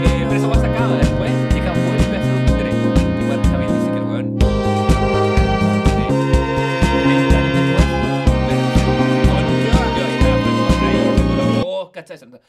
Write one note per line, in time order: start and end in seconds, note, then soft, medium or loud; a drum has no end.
0.00 0.52 C#3 medium
0.00 0.56 C#3 medium
0.00 0.56 C#4 medium
0.00 0.52 F4 loud
0.00 0.56 F4 medium
0.00 0.56 B4 medium
0.00 0.07 C5 medium
0.00 0.52 C5 medium
0.05 0.22 C#2 loud
0.05 0.29 C5 soft
0.05 0.29 G#5 medium
0.05 kick medium
0.05 snare loud
0.05 closed hi-hat medium
0.05 high conga medium
0.19 high conga medium
0.30 0.47 C#3 medium
0.30 0.76 G#4 medium
0.30 0.76 F5 medium
0.30 open hi-hat medium
0.42 closed hi-hat soft
0.54 0.70 C2 medium
0.54 0.81 C3 medium
0.54 2.45 C3 medium
0.54 0.81 A#3 medium
0.54 2.45 A#3 medium
0.54 0.81 D#4 medium
0.54 4.24 D#4 medium
0.54 0.81 C5 medium
0.54 kick loud
0.54 closed hi-hat medium
0.54 muted conga medium
0.77 0.95 C3 loud
0.77 open hi-hat medium
0.77 muted conga soft
0.90 1.53 C3 medium
0.90 1.53 A#3 medium
0.90 1.53 D#4 medium
0.90 1.54 C5 medium
0.90 closed hi-hat soft
1.02 1.19 G1 medium
1.02 kick medium
1.02 snare medium
1.02 closed hi-hat medium
1.02 high conga medium
1.26 1.43 C3 loud
1.26 open hi-hat medium
1.38 closed hi-hat soft
1.50 1.67 C2 loud
1.50 kick loud
1.50 closed hi-hat medium
1.50 muted conga soft
1.50 low conga medium
1.75 2.29 C3 medium
1.75 2.01 C3 medium
1.75 2.29 A#3 medium
1.75 2.29 D#4 medium
1.75 2.29 C5 medium
1.75 open hi-hat medium
1.75 low conga medium
1.87 closed hi-hat soft
1.98 2.16 C2 medium
1.98 kick medium
1.98 snare loud
1.98 closed hi-hat medium
1.98 high conga medium
2.12 high conga medium
2.23 2.49 C3 loud
2.23 open hi-hat medium
2.37 closed hi-hat soft
2.47 2.64 A#1 loud
2.47 2.74 A#2 medium
2.47 4.24 C#3 medium
2.47 2.74 G#3 medium
2.47 4.24 G#3 medium
2.47 2.74 C#4 medium
2.47 2.74 D#4 medium
2.47 4.24 C5 medium
2.47 2.75 C5 loud
2.47 kick loud
2.47 closed hi-hat medium
2.47 muted conga medium
2.71 2.88 A#2 loud
2.71 open hi-hat medium
2.71 muted conga medium
2.83 3.46 A#2 medium
2.83 3.46 G#3 medium
2.83 3.46 C#4 medium
2.83 3.47 D#4 medium
2.83 3.47 C5 medium
2.83 closed hi-hat soft
2.96 3.12 F2 loud
2.96 kick medium
2.96 snare loud
2.96 closed hi-hat soft
2.96 high conga medium
3.20 3.36 A#2 medium
3.20 open hi-hat medium
3.32 closed hi-hat soft
3.44 3.61 F2 medium
3.44 kick loud
3.44 closed hi-hat medium
3.44 muted conga soft
3.44 low conga medium
3.68 4.22 A#2 medium
3.68 3.85 A#2 medium
3.68 4.22 G#3 medium
3.68 4.22 C#4 medium
3.68 4.22 D#4 medium
3.68 4.23 F4 medium
3.68 open hi-hat medium
3.68 muted conga soft
3.68 low conga medium
3.81 closed hi-hat soft
4.40 4.57 G#1 loud
4.40 6.08 C3 medium
4.40 4.85 G#3 medium
4.40 6.08 A#3 medium
4.40 6.06 G4 medium
4.40 4.85 G4 medium
4.40 6.08 G4 loud
4.40 4.86 A#4 medium
4.40 4.86 C5 medium
4.40 6.06 G5 loud
4.40 kick loud
4.40 crash loud
4.40 muted conga medium
4.63 4.81 G#2 loud
4.63 open hi-hat medium
4.63 muted conga soft
4.77 closed hi-hat soft
4.89 5.06 G#1 medium
4.89 kick loud
4.89 snare loud
4.89 closed hi-hat medium
4.89 high conga medium
5.01 5.10 G#3 medium
5.01 5.10 G4 medium
5.01 5.11 A#4 medium
5.01 5.11 C5 loud
5.13 5.30 G#2 loud
5.13 5.85 G#3 medium
5.13 5.85 G4 medium
5.13 5.85 A#4 medium
5.13 5.85 D#5 medium
5.13 open hi-hat medium
5.24 closed hi-hat soft
5.37 5.54 G#1 loud
5.37 kick loud
5.37 closed hi-hat medium
5.37 muted conga soft
5.37 low conga medium
5.61 5.77 G#2 medium
5.61 open hi-hat medium
5.61 muted conga soft
5.61 low conga medium
5.73 closed hi-hat medium
5.85 6.02 G#1 loud
5.85 kick medium
5.85 snare loud
5.85 closed hi-hat medium
5.85 high conga medium
5.98 high conga medium
6.09 6.77 C#3 loud
6.09 6.42 C#3 loud
6.09 8.25 C#3 medium
6.09 6.77 C#4 medium
6.09 6.77 F4 medium
6.09 8.25 F4 loud
6.09 7.76 A#4 medium
6.09 6.77 C5 loud
6.09 8.25 C5 medium
6.09 7.76 A#5 loud
6.09 open hi-hat medium
6.21 closed hi-hat medium
6.33 kick loud
6.33 closed hi-hat medium
6.33 muted conga medium
6.56 6.74 C#3 loud
6.56 open hi-hat medium
6.56 muted conga medium
6.70 closed hi-hat soft
6.82 6.99 C#2 loud
6.82 kick medium
6.82 snare loud
6.82 closed hi-hat medium
6.82 high conga medium
6.93 7.02 C#3 medium
6.93 7.02 C#4 medium
6.93 7.03 F4 medium
6.93 7.03 C5 medium
7.05 7.77 C#3 medium
7.05 7.22 C#3 loud
7.05 7.77 C#4 medium
7.05 7.78 F4 medium
7.05 7.78 C5 loud
7.05 open hi-hat medium
7.18 closed hi-hat soft
7.30 7.47 C#2 loud
7.30 kick loud
7.30 closed hi-hat medium
7.30 muted conga medium
7.30 low conga medium
7.54 7.70 C#3 loud
7.54 open hi-hat medium
7.54 muted conga soft
7.54 low conga medium
7.67 closed hi-hat medium
7.78 8.03 C#2 loud
7.78 8.26 G#4 medium
7.78 8.26 G#5 medium
7.78 kick loud
7.78 snare loud
7.78 closed hi-hat medium
7.78 high conga medium
7.91 high conga medium
8.02 8.19 C#3 loud
8.02 open hi-hat medium
8.16 closed hi-hat medium
8.26 8.43 C2 loud
8.26 8.71 C3 medium
8.26 10.19 C3 medium
8.26 8.71 A#3 medium
8.26 10.19 A#3 medium
8.26 8.72 D#4 medium
8.26 11.63 D#4 loud
8.26 9.46 G4 medium
8.26 8.72 C5 loud
8.26 9.46 G5 medium
8.26 kick loud
8.26 closed hi-hat medium
8.26 muted conga medium
8.50 8.67 C3 loud
8.50 open hi-hat medium
8.50 muted conga soft
8.63 closed hi-hat medium
8.75 8.92 C2 loud
8.75 kick medium
8.75 snare loud
8.75 closed hi-hat medium
8.75 high conga medium
8.86 8.96 C3 medium
8.86 8.96 A#3 medium
8.86 8.96 D#4 medium
8.86 8.97 C5 loud
8.99 9.71 C3 medium
8.99 9.16 C3 loud
8.99 9.71 A#3 medium
8.99 9.06 D4 medium
8.99 9.72 C5 loud
8.99 open hi-hat medium
9.06 9.74 D#4 medium
9.12 closed hi-hat soft
9.24 9.40 C2 loud
9.24 kick loud
9.24 closed hi-hat medium
9.24 muted conga medium
9.24 low conga medium
9.48 9.65 C3 medium
9.48 10.19 A#4 medium
9.48 10.19 A#5 medium
9.48 open hi-hat medium
9.48 muted conga soft
9.48 low conga medium
9.61 closed hi-hat medium
9.72 9.89 C2 loud
9.72 kick loud
9.72 snare loud
9.72 closed hi-hat medium
9.72 high conga medium
9.84 high conga medium
9.96 10.23 C3 loud
9.96 open hi-hat medium
10.10 closed hi-hat medium
10.20 10.38 A#1 loud
10.20 10.65 A#2 medium
10.20 11.63 C#3 medium
10.20 10.65 G#3 medium
10.20 11.63 G#3 medium
10.20 10.66 C#4 medium
10.20 11.63 C#4 medium
10.20 10.66 D#4 medium
10.20 11.15 C5 medium
10.20 10.66 C5 loud
10.20 11.16 C6 loud
10.20 kick loud
10.20 closed hi-hat medium
10.20 muted conga medium
10.44 10.61 A#2 loud
10.44 open hi-hat medium
10.44 muted conga medium
10.57 closed hi-hat soft
10.69 10.95 A#1 loud
10.69 kick medium
10.69 snare loud
10.69 closed hi-hat medium
10.69 high conga medium
10.81 10.90 A#2 medium
10.81 10.90 G#3 medium
10.81 10.90 C#4 medium
10.81 10.90 D#4 medium
10.81 10.91 G4 medium
10.93 11.63 A#2 loud
10.93 11.10 A#2 loud
10.93 11.63 G#3 medium
10.93 10.99 C4 medium
10.93 11.63 D#4 medium
10.93 11.63 C#5 medium
10.93 open hi-hat medium
10.99 11.63 C#4 medium
11.05 closed hi-hat soft
11.17 11.34 A#1 loud
11.17 11.63 C#5 medium
11.17 11.63 C#6 medium
11.17 kick loud
11.17 closed hi-hat medium
11.17 muted conga medium
11.17 low conga medium
11.41 11.59 A#2 medium
11.41 open hi-hat medium
11.41 low conga medium
11.54 closed hi-hat medium